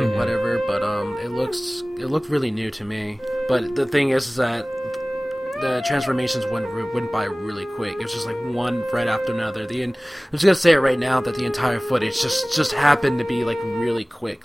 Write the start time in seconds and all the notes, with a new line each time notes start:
Already playing: C5
1.01 A#4
1.32 A#4
1.52 F4
3.20 C5
3.53 F4
4.56 C5
5.46 D#5
5.81 F5
6.12 C5
6.65 A#4
7.31 G#4
7.99 A#4
8.52 C5
10.79 A#4
10.85 G#4
12.01 A#4
12.18 A#4
12.31 C5
12.43 A#4
12.54 C5
12.66 G#4
12.80 A#4
13.06 A#4